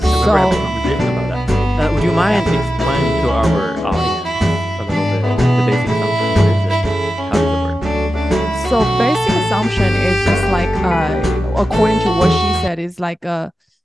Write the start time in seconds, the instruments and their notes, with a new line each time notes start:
0.02 upright bass D2, steel-string acoustic guitar D3 F#3 B3 D4 G4, fiddle F#4, brush sweep, kick, snare
0.34 fiddle E4
0.51 upright bass C#2, steel-string acoustic guitar D3 F#3 B3 D4 G4, kick, snare, hi-hat pedal
0.84 upright piano D3 F#3 G3 B3 D4, snare
0.99 upright bass B1, steel-string acoustic guitar D3 F#3 B3 D4 G4, fiddle D4, brush sweep, kick, snare
1.33 fiddle B3
1.47 upright bass G1, steel-string acoustic guitar D3 F#3 B3 D4 G4, fiddle B3, kick, snare, hi-hat pedal
1.80 fiddle D4, snare
1.96 upright bass A1, steel-string acoustic guitar C#3 E3 A3 C#4 G4, fiddle E4, brush sweep, kick, snare
2.46 upright bass B1, steel-string acoustic guitar C#3 E3 A3 C#4 G4, kick, snare, hi-hat pedal
2.78 upright piano E3 G3 A3 C#4 E4, fiddle E4, snare
2.94 upright bass C#2, steel-string acoustic guitar C#3 E3 A3 C#4 G4, brush sweep, kick, snare
3.28 fiddle C#4
3.42 upright bass D2, steel-string acoustic guitar C#3 E3 A3 C#4 G4, fiddle C#4, kick, snare, hi-hat pedal
3.76 upright piano E3 G#3 B3 D4 E4, snare
3.91 upright bass E2, steel-string acoustic guitar E3 B3 D4 G#4, fiddle F#4, brush sweep, kick, snare
4.25 fiddle E4
4.40 upright bass F#2, steel-string acoustic guitar E3 B3 D4 G#4, kick, snare, hi-hat pedal
4.89 upright bass G#2, steel-string acoustic guitar E3 B3 D4 G#4, fiddle D4, brush sweep, kick, snare
5.22 upright piano E3 G#3 B3 D4 E4, fiddle B3
5.37 upright bass B2, steel-string acoustic guitar E3 B3 D4 G#4, fiddle B3, kick, snare, hi-hat pedal
5.71 fiddle D4, snare
5.86 upright bass A2, steel-string acoustic guitar C#3 E3 A3 C#4 A4, fiddle E4, brush sweep, kick, snare
6.19 upright piano E3 A3 C#4 E4 A4
6.35 upright bass G2, steel-string acoustic guitar C#3 E3 A3 C#4 A4, kick, snare, hi-hat pedal
6.69 fiddle E4
6.84 upright bass F#2, steel-string acoustic guitar C#3 E3 A3 C#4 A4, fiddle E4, brush sweep, kick, snare
7.18 fiddle C#4
7.33 upright bass E2, steel-string acoustic guitar C#3 E3 A3 C#4 A4, fiddle C#4, kick, snare, hi-hat pedal
7.81 upright bass D2, steel-string acoustic guitar D3 F#3 A3 C#4 F#4, fiddle D4, brush sweep, kick, snare
8.14 upright piano F#3 A3 C#4 D4 F#4, fiddle D4
8.30 upright bass C#2, steel-string acoustic guitar D3 F#3 A3 C#4 F#4, fiddle E4, kick, snare, hi-hat pedal
8.64 fiddle F#4, snare
8.79 upright bass B1, steel-string acoustic guitar D3 F#3 A3 C#4 F#4, brush sweep, kick, snare
9.15 fiddle A4
9.28 upright bass A1, steel-string acoustic guitar D3 F#3 A3 C#4 F#4, kick, snare, hi-hat pedal
9.61 fiddle G4, snare
9.77 upright bass G1, steel-string acoustic guitar D3 F#3 B3 D4 G4, brush sweep, kick, snare
10.26 upright bass F#1, steel-string acoustic guitar D3 F#3 B3 D4 G4, upright piano G3 B3 D4 F#4 G4, pedal steel guitar F#4, kick, snare, hi-hat pedal
10.43 pedal steel guitar G4
10.59 pedal steel guitar A4, snare
10.74 upright bass C#2, steel-string acoustic guitar D3 F#3 B3 D4 G4, brush sweep, kick, snare
10.91 pedal steel guitar B4
11.08 upright piano G3 B3 D4 F#4 G4, pedal steel guitar G4
11.23 upright bass B1, steel-string acoustic guitar D3 F#3 B3 D4 G4, kick, snare, hi-hat pedal
11.56 snare
11.72 upright bass A1, steel-string acoustic guitar C#3 E3 A3 C#4 A4, upright piano E3 A3 C#4 E4 A4, fiddle A4, brush sweep, kick, snare
12.06 fiddle F#4
12.20 upright bass E2, steel-string acoustic guitar C#3 E3 A3 C#4 A4, kick, snare, hi-hat pedal
12.54 snare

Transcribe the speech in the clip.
I remember having a conversation about that. Uh, would you mind explain to our audience a little bit the basic assumption? What is it? How does it work? So basic assumption is just like uh according to what she said is like a